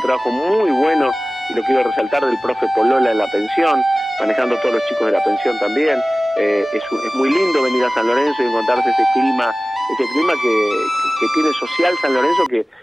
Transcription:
Already playing: B5
0.18 A5
0.67 G5
1.12 F#5
1.62 G5
2.10 A5
2.56 G5
3.02 F#5
3.48 G5
3.96 F#5
4.18 E5
4.41 D5
5.15 G5
5.38 F#5
5.88 E5
6.36 D5
6.84 D6
7.31 C6
7.79 B5
8.27 A5
8.76 G5
9.25 A5
9.76 B5
10.00 C6
10.22 D6
10.70 E6
11.18 D6
11.67 C6
12.14 B5

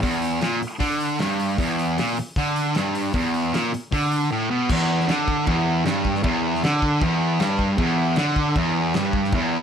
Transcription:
0.02 E2, kick, open hi-hat
0.22 open hi-hat
0.41 A#2, snare, open hi-hat
0.61 muted distorted electric guitar stroke, open hi-hat
0.79 D3, kick, open hi-hat
1.00 open hi-hat
1.19 G2, snare, open hi-hat
1.40 open hi-hat
1.58 E2, kick, open hi-hat
1.79 open hi-hat
1.98 A#2, snare, open hi-hat
2.17 muted distorted electric guitar stroke, open hi-hat
2.36 D3, kick, open hi-hat
2.56 open hi-hat
2.75 G2, snare, open hi-hat
2.95 open hi-hat
3.13 E2, kick, open hi-hat
3.34 open hi-hat
3.53 A#2, snare, open hi-hat
3.73 muted distorted electric guitar stroke, open hi-hat
3.92 D3, kick, open hi-hat
4.12 open hi-hat
4.31 A2
4.50 B2
4.70 E2, kick, crash
5.00 snare
5.07 D3, snare, crash
5.28 kick
5.46 E2, kick, crash
5.85 G2, snare, crash
6.05 kick
6.15 snare
6.23 E2, kick, crash
6.55 snare
6.63 D3, snare, crash
6.82 kick
7.01 E2, kick, crash
7.40 G2, snare, crash
7.59 kick
7.78 E2, kick, crash
8.16 D3, snare, crash
8.36 kick
8.56 E2, kick, crash
8.94 G2, snare, crash
9.13 kick
9.24 snare
9.32 E2, kick, crash

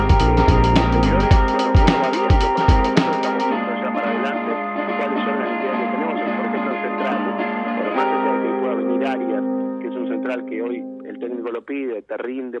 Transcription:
Already playing: G#1 C4 G4
0.09 C4 G4 A#4, kick, closed hi-hat
0.20 A#1, closed hi-hat
0.37 C4 G4 A#4, snare, closed hi-hat
0.48 A#1 G#3 C4 G4, kick, closed hi-hat
0.52 A#4
0.64 closed hi-hat
0.76 G#3 C4 G4 A#4, snare, closed hi-hat
0.92 closed hi-hat
1.03 G1 G#3 C4 G4 A#4, closed hi-hat
1.20 C4 G4 A#4, closed hi-hat
1.31 G#3 C4 G4 A#4, kick, closed hi-hat
1.48 closed hi-hat
1.59 closed hi-hat
1.74 C4 G4 A#4, kick, closed hi-hat
1.85 G#3 C4 G4 A#4, snare, closed hi-hat
2.04 closed hi-hat
2.12 G#3 C4 G4 A#4, closed hi-hat
2.29 C4 G4 A#4, kick, closed hi-hat
2.41 closed hi-hat
2.57 C4 G4 A#4, snare, closed hi-hat
2.68 G#3 C4 G4 A#4, kick, closed hi-hat
2.84 closed hi-hat
2.96 G#3 C4 G4 A#4, snare, closed hi-hat
3.13 closed hi-hat
3.22 G#3 C4 G4 A#4, closed hi-hat
3.39 C4 G4 A#4, closed hi-hat
3.50 A#2 G#3 D4 F4
3.94 G#3 D4 F4
4.04 A#2 G#3 D4 F4
4.32 A#2 G#3 D4 F4
4.48 G#3 D4 F4
4.76 G#3 D4 F4
4.86 A#2 G#3 D4 F4
5.15 A#2 G#3 D4 F4
5.43 A#2 G#3 D4 F4
5.60 G#3 D4 F4
5.72 A#2 G#3 D4 F4
6.15 G#3 D4 F4
6.26 A#2 G#3 D4 F4
6.54 A#2 G#3 D4 F4
6.71 G#3 D4 F4
6.98 G#3 D4 F4
7.10 A#2 G#3 D4 F4
7.38 A#2 G#3 D4 F4
7.64 A#2 G#3 D4 F4
7.81 G#3 D4 F4
7.91 G#3 C4
7.96 G4 A#4

